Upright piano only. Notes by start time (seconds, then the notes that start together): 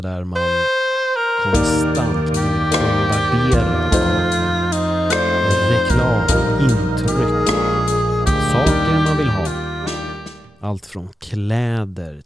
1.53 D#3 A#3 D#4 G4 D5
2.71 A#3 D#4 G4 C5
2.81 D5
3.91 A3 D#4 F4 C5
5.10 A3 D#4 F4 D5
6.29 A#2 F3 A#3 D#4 A#4
6.34 G3
7.46 A#2 G#3 D4 F4
7.50 A4
7.57 A#4
8.64 D#3 G3 D4 D#4 A#4
9.82 G3 D4 D#4 F4
9.92 G4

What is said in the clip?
där man konstant blir bombarderad av eh, reklam och intryck. Saker man vill ha. Allt från kläder